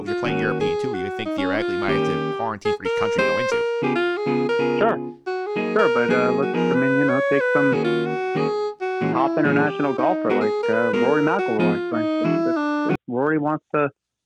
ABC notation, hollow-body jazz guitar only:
X:1
M:4/4
L:1/8
Q:"Swing" 1/4=185
K:Ebm
V:1 name="Hollow-body jazz guitar"
z [E,B,DG]3 z4 | z3 [E,B,D=G]3 z2 | z3 [A,=CE=G] z3 [D,_CFA] | z2 [D,CFA] z [D,CFA]3 z |
z2 [G,B,EA] z2 [G,B,EA]3 | [F,CEA] z6 [^D,^A,^C^F]- | [^D,^A,^C^F]2 z [E,B,_DG] z3 [B,,_F,_A,D] | z2 [B,,_F,A,D] z4 [A,CGB] |
z3 [A,CGB] z3 [F,CEA] | z3 [=E,^G,=D^F] z3 [_E,_G,_D=F] |]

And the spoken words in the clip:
If you're playing European tour, you would think theoretically you might have to quarantine for each country you go into. Sure, sure, but uh, let's I mean you know take some top international golfer like uh, Rory McIlroy, for instance. If, if Rory wants to